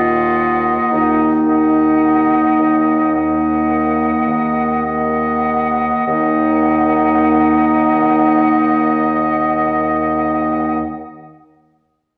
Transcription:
0.00 0.73 D#2 soft
0.00 1.43 A#3 soft
0.00 0.93 F4 medium
0.00 1.31 D#5 soft
0.00 1.18 F#5 soft
0.91 2.39 D#2 soft
0.91 4.26 D#4 soft
1.47 2.97 A#3 soft
1.47 3.11 D#5 soft
1.47 3.10 F#5 soft
2.59 4.07 D#2 soft
3.14 4.82 A#3 soft
3.14 4.82 D#5 soft
3.14 4.82 F#5 soft
4.27 5.87 D#2 soft
4.85 6.05 A#3 soft
4.85 6.05 D#5 soft
4.85 6.05 F#5 soft
6.07 10.79 D#2 soft
6.07 10.80 A#3 soft
6.07 10.79 D#4 soft
6.07 10.79 D#5 soft
6.07 10.80 F#5 soft

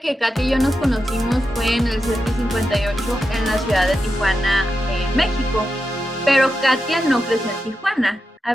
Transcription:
0.35 0.45 F1 loud
0.35 1.31 C3 medium
0.35 1.31 F3 medium
0.35 1.26 G#3 medium
0.35 1.31 G#3 medium
0.35 1.27 C4 medium
0.35 0.56 F4 medium
0.35 2.25 F4 medium
0.35 1.27 F4 medium
0.35 0.56 G#4 medium
0.35 1.28 G#4 medium
0.35 0.56 C5 medium
0.35 kick loud
0.35 snare soft
0.35 closed hi-hat medium
0.35 riser medium
0.48 closed hi-hat soft
0.60 0.77 F2 medium
0.60 0.93 F4 medium
0.60 0.93 G#4 medium
0.60 0.93 A#4 medium
0.60 open hi-hat medium
0.72 closed hi-hat medium
0.84 0.92 F1 medium
0.84 kick loud
0.84 snare soft
0.84 closed hi-hat medium
0.96 1.06 F4 medium
0.96 1.06 G#4 medium
0.96 1.06 C5 medium
0.96 closed hi-hat soft
1.08 1.24 F1 medium
1.08 1.29 F4 medium
1.08 1.29 G#4 medium
1.08 1.29 C5 medium
1.08 open hi-hat medium
1.08 high woodblock medium
1.20 closed hi-hat medium
1.31 1.40 A#1 medium
1.31 2.22 A#2 medium
1.31 2.26 C#3 medium
1.31 3.91 G#3 medium
1.31 2.22 A#3 medium
1.31 1.51 A#3 medium
1.31 2.26 A#3 medium
1.31 1.51 C#4 medium
1.31 2.22 C#4 medium
1.31 1.51 F4 medium
1.31 2.23 F4 medium
1.31 1.51 G#4 medium
1.31 2.23 G#4 medium
1.31 1.51 D#5 loud
1.31 kick loud
1.31 snare medium
1.31 closed hi-hat soft
1.44 1.52 A#1 loud
1.44 closed hi-hat soft
1.56 1.72 A#1 medium
1.56 1.77 A#3 medium
1.56 1.77 C#4 medium
1.56 1.77 F4 medium
1.56 1.77 G#4 medium
1.56 1.77 C#5 medium
1.56 open hi-hat loud
1.68 closed hi-hat medium
1.68 high woodblock medium
1.79 1.96 A#1 medium
1.79 1.98 A#3 medium
1.79 1.98 C#4 medium
1.79 1.98 F4 medium
1.79 1.98 G#4 medium
1.79 1.98 F5 medium
1.79 kick loud
1.79 snare medium
1.79 closed hi-hat medium
1.91 closed hi-hat soft
2.03 2.11 A#1 loud
2.03 2.22 A#3 medium
2.03 2.22 C#4 medium
2.03 2.22 F4 medium
2.03 2.22 G#4 medium
2.03 2.22 C#5 loud
2.03 open hi-hat medium
2.15 2.23 A#1 medium
2.15 closed hi-hat medium
2.26 2.35 F1 loud
2.26 3.21 C3 medium
2.26 3.21 F3 medium
2.26 3.17 G#3 medium
2.26 3.17 C4 medium
2.26 3.21 F4 medium
2.26 3.18 F4 medium
2.26 3.18 G#4 medium
2.26 kick loud
2.26 snare medium
2.26 closed hi-hat medium
2.39 closed hi-hat soft
2.51 2.67 F2 medium
2.51 2.84 F4 medium
2.51 2.84 G#4 medium
2.51 2.84 A#4 medium
2.51 snare medium
2.51 open hi-hat loud
2.63 closed hi-hat medium
2.75 2.83 F1 medium
2.75 kick loud
2.75 snare medium
2.75 closed hi-hat medium
2.87 2.97 F4 medium
2.87 2.97 G#4 medium
2.87 2.97 C5 medium
2.87 closed hi-hat soft
2.98 3.15 F1 medium
2.98 3.19 F4 medium
2.98 3.19 G#4 medium
2.98 3.19 C5 loud
2.98 snare medium
2.98 open hi-hat medium
2.98 high woodblock medium
3.10 closed hi-hat medium
3.21 3.30 G#1 medium
3.21 3.93 G#2 medium
3.21 3.93 A#2 medium
3.21 3.93 D#3 medium
3.21 3.90 G#3 medium
3.21 3.94 A#3 medium
3.21 3.93 D#4 medium
3.21 3.94 D#4 medium
3.21 3.94 G#4 medium
3.21 3.41 C5 loud
3.21 kick loud
3.21 snare medium
3.21 closed hi-hat soft
3.34 3.42 G#1 loud
3.34 snare medium
3.34 closed hi-hat soft
3.46 3.62 G#1 medium
3.46 3.67 D#4 medium
3.46 3.67 G#4 medium
3.46 3.67 A#4 medium
3.46 snare loud
3.46 open hi-hat loud
3.58 snare medium
3.58 closed hi-hat medium
3.58 high woodblock medium
3.70 3.86 G#1 medium
3.70 3.89 D#4 medium
3.70 3.89 G#4 medium
3.70 3.89 C#5 medium
3.70 kick loud
3.70 snare loud
3.70 closed hi-hat medium
3.76 snare medium
3.82 snare medium
3.82 closed hi-hat soft
3.88 snare medium
3.92 5.56 F1 loud
3.92 7.59 C3 medium
3.92 7.59 F3 medium
3.92 7.57 G#3 medium
3.92 7.59 G#3 medium
3.92 7.59 C4 medium
3.92 7.59 F4 medium
3.92 7.60 F4 medium
3.92 7.59 G#4 medium
3.92 7.61 G#4 medium
3.92 7.59 C5 loud
3.92 kick loud
3.92 crash medium
3.92 impact medium

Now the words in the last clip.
que Katia y yo nos conocimos fue en el CETI 58 en la ciudad de Tijuana, en México, pero Katia no creció en Tijuana. A